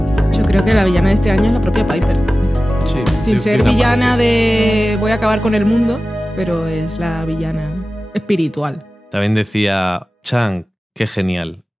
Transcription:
0.00 0.14 G#1 loud
0.00 0.94 G#3 medium
0.00 0.31 A#3 medium
0.00 0.32 C#4 medium
0.00 0.94 C#4 medium
0.00 0.33 D#4 medium
0.00 0.34 F#4 medium
0.00 0.94 F#4 medium
0.00 0.98 G#4 medium
0.07 shaker medium
0.18 0.84 G#1 loud
0.18 cross-stick medium
0.18 shaker medium
0.31 0.63 A#3 medium
0.31 0.63 C#4 medium
0.31 0.64 D#4 medium
0.31 0.45 F#4 medium
0.31 high conga medium
0.31 shaker medium
0.44 kick loud
0.44 low conga medium
0.44 shaker medium
0.59 0.70 A#4 medium
0.59 0.70 F#5 medium
0.59 cross-stick medium
0.59 shaker soft
0.70 0.84 F#4 medium
0.70 0.84 D#5 medium
0.70 kick medium
0.70 low conga medium
0.70 shaker loud
0.85 1.10 C#5 medium
0.85 shaker medium
0.95 1.85 F#1 loud
0.95 3.05 F#3 medium
0.95 1.28 B3 medium
0.95 1.29 C#4 medium
0.95 3.05 E4 medium
0.95 1.29 E4 medium
0.95 3.05 G#4 medium
0.95 1.30 G#4 medium
0.95 3.05 B4 medium
0.95 low conga medium
0.95 shaker medium
1.11 high conga medium
1.11 shaker soft
1.23 shaker medium
1.36 1.68 B3 medium
1.36 1.68 C#4 medium
1.36 1.69 E4 medium
1.36 1.69 G#4 medium
1.36 cross-stick medium
1.36 high conga medium
1.36 shaker medium
1.50 shaker medium
1.64 high conga medium
1.64 shaker medium
1.74 1.96 B3 medium
1.74 1.97 C#4 medium
1.74 1.97 E4 medium
1.74 1.98 G#4 medium
1.74 cross-stick medium
1.74 shaker medium
1.90 cross-stick medium
1.90 high conga medium
1.90 shaker soft
2.01 2.24 F#1 loud
2.01 2.28 B3 medium
2.01 2.28 C#4 medium
2.01 2.29 E4 medium
2.01 2.29 G#4 medium
2.01 low conga medium
2.01 shaker medium
2.17 shaker soft
2.28 2.94 F#1 loud
2.28 cross-stick medium
2.28 shaker medium
2.43 high conga medium
2.43 shaker medium
2.54 2.69 F#4 medium
2.54 2.68 D#5 medium
2.54 low conga medium
2.54 shaker medium
2.69 2.81 E4 medium
2.69 2.80 C#5 medium
2.69 shaker soft
2.81 2.95 D#4 medium
2.81 2.95 B4 medium
2.81 low conga medium
2.81 shaker loud
2.96 3.04 B3 medium
2.96 3.13 G#4 medium
2.96 shaker medium
3.01 3.19 G#3 medium
3.05 3.23 G#1 medium
3.05 7.78 G#3 medium
3.05 3.22 B3 medium
3.05 7.78 G#4 medium
3.05 7.78 B4 medium
3.05 7.78 D#5 medium
3.05 kick medium
3.05 snare medium
3.05 high conga medium
3.10 3.24 D#4 medium
3.14 3.26 G#4 medium
3.54 8.25 G#3 medium
3.58 8.04 G#1 medium
3.58 8.29 B3 medium
3.58 kick loud
3.58 crash medium
3.58 high conga medium
3.62 8.33 D#4 medium
3.67 8.38 G#4 medium

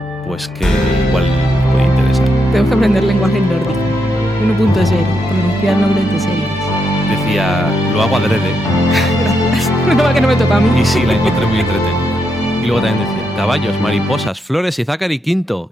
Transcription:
0.00 0.65 D2 soft
0.00 0.67 G2 soft
0.00 0.67 D3 soft
0.00 0.28 A3 soft
0.00 0.58 A3 soft
0.00 0.59 D4 soft
0.00 0.67 D4 soft
0.00 0.26 A4 soft
0.00 0.59 A4 soft
0.00 0.67 A4 soft
0.00 0.26 D5 soft
0.00 0.30 G5 soft
0.29 0.67 A3 soft
0.62 3.63 C2 medium
0.62 2.63 C2 medium
0.62 2.63 C3 soft
0.62 3.64 C3 medium
0.62 4.54 C3 medium
0.62 1.11 A3 medium
0.62 2.62 G4 soft
0.62 1.62 E5 medium
0.62 concert bass drum medium
0.62 crash medium
0.90 2.91 C4 soft
1.14 1.66 G3 medium
1.14 2.16 G4 soft
1.41 1.91 E5 soft
1.65 2.62 C4 soft
1.65 2.17 C4 medium
1.65 2.63 E4 soft
1.65 2.63 G4 soft
1.65 2.66 C5 medium
1.65 3.67 G5 medium
1.92 3.42 E5 soft
2.17 2.67 A#3 medium
2.17 3.16 G4 medium
2.42 4.42 E4 soft
2.66 3.65 C2 soft
2.66 4.63 C3 medium
2.66 6.57 G3 soft
2.66 3.16 A3 medium
2.66 3.66 E4 medium
2.66 4.64 C5 medium
2.93 4.72 C4 soft
3.18 3.68 G3 medium
3.18 4.17 G4 soft
3.43 3.92 E5 medium
3.66 4.67 A1 medium
3.66 4.68 A2 medium
3.66 4.63 C4 soft
3.66 4.18 C4 medium
3.66 4.63 E4 soft
3.66 4.66 E4 medium
3.66 4.63 G4 soft
3.66 5.67 G5 soft
3.94 4.72 E5 soft
4.18 5.16 G4 medium
4.18 4.68 A#4 medium
4.44 4.72 E4 soft
4.66 6.63 G1 soft
4.66 8.62 G1 medium
4.66 6.64 G2 medium
4.66 8.58 G2 medium
4.66 8.62 G2 medium
4.66 6.14 G2 medium
4.66 6.64 A3 medium
4.66 5.18 G4 medium
4.66 5.66 E5 medium
5.18 5.68 F4 medium
5.18 6.17 G4 soft
5.42 5.92 D5 medium
5.68 6.64 A3 soft
5.68 6.65 D4 soft
5.68 6.64 G4 soft
5.68 6.19 G4 medium
5.68 7.64 D5 medium
5.68 7.66 G5 medium
5.93 7.41 D5 medium
6.18 7.17 G4 medium
6.18 7.64 A4 medium
6.43 8.40 D4 medium
6.68 8.62 G1 medium
6.68 8.62 G2 medium
6.68 8.70 D3 medium
6.68 7.16 G3 medium
7.17 7.67 F3 medium
7.17 8.15 G4 medium
7.42 7.91 D5 medium
7.66 8.62 G3 medium
7.66 8.66 G3 medium
7.66 8.62 D4 soft
7.66 8.63 G4 medium
7.66 8.65 A#4 medium
7.66 8.64 D5 medium
7.66 8.70 G5 medium
7.92 8.70 D5 medium
8.16 8.70 G4 medium
8.41 8.70 D4 medium
8.65 10.61 F1 medium
8.65 12.68 F1 medium
8.65 10.61 F2 medium
8.65 12.69 F2 medium
8.65 12.56 F2 medium
8.65 9.63 A3 medium
8.65 9.15 A4 medium
8.65 9.65 F5 medium
8.91 10.91 A3 medium
9.16 10.14 A4 medium
9.16 9.65 A4 medium
9.41 9.89 F5 medium
9.64 10.63 A3 medium
9.64 10.61 A3 medium
9.64 10.62 F4 medium
9.64 10.16 G4 medium
9.64 10.62 A4 medium
9.64 11.64 C5 medium
9.64 11.67 A5 medium
9.91 11.42 F5 medium
10.15 10.66 F4 medium
10.15 11.16 A4 medium
10.40 12.46 F4 medium
10.64 12.68 F1 medium
10.64 12.68 F2 medium
10.64 12.77 C3 medium
10.64 11.17 G3 medium
10.64 12.73 A4 medium
10.92 12.99 A3 medium
11.16 11.68 F3 medium
11.16 12.20 A4 medium
11.43 11.93 F5 medium
11.67 12.68 A3 soft
11.67 12.71 A3 medium
11.67 12.68 F4 soft
11.67 12.69 A4 soft
11.67 12.19 C5 medium
11.67 13.79 A5 medium
11.94 12.77 F5 medium
12.21 13.25 A4 medium
12.21 12.72 D5 medium
12.47 12.77 F4 soft
12.72 14.28 G1 medium
12.72 14.28 G1 soft
12.72 14.28 G2 medium
12.72 14.28 G3 medium
12.72 14.28 G4 medium
12.72 14.28 D5 medium
13.00 14.28 A3 soft
13.26 14.28 A4 soft
13.53 14.05 D5 soft
13.80 14.28 A3 soft
13.80 14.28 D4 soft
13.80 14.28 A4 soft
13.80 14.28 A5 soft
14.06 14.28 D5 soft

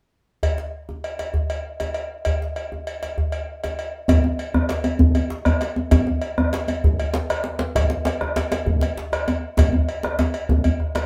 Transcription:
0.43 cowbell soft
0.43 djembe bass medium
0.58 djembe slap soft
0.89 djembe slap soft
0.89 djembe tone soft
1.04 cowbell soft
1.19 cowbell soft
1.19 djembe slap soft
1.34 djembe slap soft
1.34 djembe bass medium
1.50 cowbell soft
1.80 cowbell soft
1.80 djembe slap soft
1.80 djembe tone soft
1.94 cowbell soft
2.25 cowbell soft
2.25 djembe bass medium
2.42 djembe slap soft
2.56 cowbell soft
2.72 djembe slap soft
2.72 djembe tone soft
2.87 cowbell soft
3.03 cowbell soft
3.03 djembe slap soft
3.18 djembe slap soft
3.18 djembe bass medium
3.32 cowbell soft
3.64 cowbell soft
3.64 djembe slap soft
3.64 djembe tone soft
3.79 cowbell soft
4.08 bombo low medium
4.08 cowbell medium
4.08 djembe slap medium
4.08 djembe bass medium
4.24 djembe tone medium
4.39 cowbell soft
4.39 djembe slap soft
4.54 bombo rim medium
4.54 djembe slap soft
4.54 djembe tone medium
4.54 djembe bass medium
4.69 cowbell soft
4.69 djembe slap medium
4.84 cowbell soft
4.84 djembe slap soft
4.84 djembe tone medium
4.99 bombo low medium
4.99 djembe bass loud
4.99 djembe bass medium
5.15 cowbell soft
5.15 djembe tone medium
5.30 djembe slap medium
5.45 bombo rim medium
5.45 cowbell soft
5.45 djembe tone medium
5.45 djembe bass medium
5.61 bombo rim soft
5.61 cowbell soft
5.61 djembe slap medium
5.76 djembe tone medium
5.91 bombo low medium
5.91 cowbell medium
5.91 djembe slap medium
5.91 djembe bass medium
6.07 djembe tone medium
6.22 cowbell soft
6.22 djembe slap soft
6.38 bombo rim medium
6.38 djembe slap soft
6.38 djembe tone medium
6.38 djembe bass medium
6.53 cowbell soft
6.53 djembe slap medium
6.68 cowbell medium
6.68 djembe slap soft
6.68 djembe tone medium
6.84 bombo low medium
6.84 djembe bass medium
7.00 cowbell medium
7.14 djembe slap medium
7.30 bombo rim medium
7.30 cowbell medium
7.30 djembe tone medium
7.44 bombo rim soft
7.44 djembe slap medium
7.59 djembe slap loud
7.75 bombo low medium
7.75 cowbell medium
7.75 djembe slap medium
7.75 djembe bass medium
7.90 djembe slap medium
8.05 cowbell medium
8.05 djembe slap loud
8.07 djembe slap soft
8.21 bombo rim medium
8.21 djembe slap soft
8.21 djembe tone medium
8.36 cowbell medium
8.36 djembe slap medium
8.52 cowbell medium
8.52 djembe slap medium
8.66 bombo low loud
8.66 djembe bass medium
8.81 cowbell soft
8.81 djembe slap medium
8.97 djembe slap medium
9.12 bombo rim medium
9.12 cowbell soft
9.12 djembe tone medium
9.28 bombo rim soft
9.28 cowbell soft
9.28 djembe tone medium
9.57 bombo rim soft
9.57 bombo low loud
9.57 cowbell medium
9.57 djembe slap medium
9.57 djembe tone medium
9.57 djembe bass medium
9.73 bombo rim soft
9.73 djembe slap soft
9.73 djembe bass medium
9.88 cowbell soft
9.88 djembe slap soft
10.03 bombo rim medium
10.03 djembe slap medium
10.03 djembe tone medium
10.19 cowbell soft
10.19 djembe slap medium
10.19 djembe tone medium
10.34 bombo rim soft
10.34 cowbell soft
10.49 bombo rim soft
10.49 bombo low loud
10.49 djembe tone medium
10.49 djembe bass medium
10.64 cowbell soft
10.64 djembe slap soft
10.64 djembe bass medium
10.80 bombo rim soft
10.80 djembe bass soft
10.95 bombo rim medium
10.95 cowbell soft
10.95 djembe slap medium
10.95 djembe bass soft

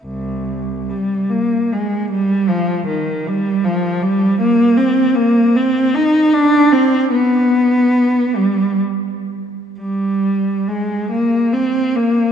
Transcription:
0.04 0.90 C2 soft
0.89 1.30 G3 soft
1.30 1.69 A#3 soft
1.73 2.11 G#3 soft
2.11 2.49 G3 medium
2.49 2.88 F3 medium
2.87 3.25 D#3 soft
3.27 3.65 G3 medium
3.64 4.02 F3 medium
4.03 4.40 G3 medium
4.41 4.76 A#3 medium
4.77 5.15 C4 medium
5.16 5.54 A#3 medium
5.56 5.94 C4 medium
5.95 6.34 D#4 medium
6.34 6.73 D4 medium
6.72 7.11 C4 medium
7.12 8.33 B3 medium
8.35 8.80 G3 medium
9.81 10.64 G3 medium
10.68 11.11 G#3 medium
11.11 11.53 A#3 medium
11.53 11.95 C4 medium
11.96 12.31 A#3 medium

